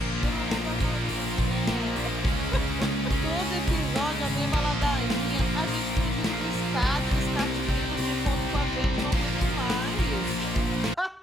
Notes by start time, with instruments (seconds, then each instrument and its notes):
Already playing: picked electric bass A#1, overdriven electric guitar A#2 F3 A#3, tonewheel organ A#3 F4 C5
0.23 picked electric bass A#1, kick, open hi-hat
0.51 picked electric bass A#1, snare, open hi-hat
0.80 picked electric bass A#1, overdriven electric guitar F3 A#3, kick, open hi-hat
0.84 overdriven electric guitar A#2
1.09 picked electric bass A#1, open hi-hat
1.38 picked electric bass A#1, kick, open hi-hat
1.67 picked electric bass A#1, overdriven electric guitar A#2 F3 A#3, snare, open hi-hat
1.96 picked electric bass A#1, open hi-hat
2.24 picked electric bass C#2, overdriven electric guitar C#3 G#3 C#4, tonewheel organ C#4 G#4 D#5, kick, open hi-hat
2.53 picked electric bass C#2, kick, open hi-hat
2.82 picked electric bass C#2, snare, open hi-hat
3.10 picked electric bass C#2, overdriven electric guitar G#3 C#4, kick, open hi-hat
3.14 overdriven electric guitar C#3
3.39 picked electric bass C#2, open hi-hat
3.67 picked electric bass C#2, kick, open hi-hat
3.96 picked electric bass C#2, overdriven electric guitar C#3 G#3 C#4, snare, open hi-hat
4.24 picked electric bass G#1, open hi-hat
4.53 picked electric bass A#1, overdriven electric guitar A#2 F3 A#3, tonewheel organ A#3 F4 C5, kick, crash
4.81 picked electric bass A#1, kick, open hi-hat
5.10 picked electric bass A#1, snare, open hi-hat
5.38 picked electric bass A#1, overdriven electric guitar A#2 F3 A#3, kick, open hi-hat
5.68 picked electric bass A#1, open hi-hat
5.96 picked electric bass A#1, kick, open hi-hat
6.24 picked electric bass A#1, overdriven electric guitar A#2 F3 A#3, snare, open hi-hat
6.53 picked electric bass A#1, open hi-hat
6.82 picked electric bass C2, overdriven electric guitar C3 G3 C4, tonewheel organ C4 G4, kick, open hi-hat
7.11 picked electric bass C2, kick, open hi-hat
7.39 picked electric bass C2, snare, open hi-hat
7.68 picked electric bass C2, overdriven electric guitar C3 G3 C4, kick, open hi-hat
7.97 picked electric bass C2, open hi-hat
8.26 picked electric bass C2, kick, open hi-hat
8.55 picked electric bass C2, overdriven electric guitar C3 G3 C4, kick
8.84 picked electric bass C2, kick
8.98 snare
9.11 picked electric bass A#1, overdriven electric guitar A#2 F3 A#3, tonewheel organ A#3 F4 C5, kick, open hi-hat, crash
9.41 picked electric bass A#1, kick, open hi-hat
9.70 picked electric bass A#1, snare, open hi-hat
9.98 picked electric bass A#1, overdriven electric guitar A#2 F3 A#3, kick, open hi-hat
10.27 picked electric bass A#1, open hi-hat
10.55 picked electric bass A#1, kick, open hi-hat
10.84 picked electric bass A#1, overdriven electric guitar A#2 F3 A#3, snare, open hi-hat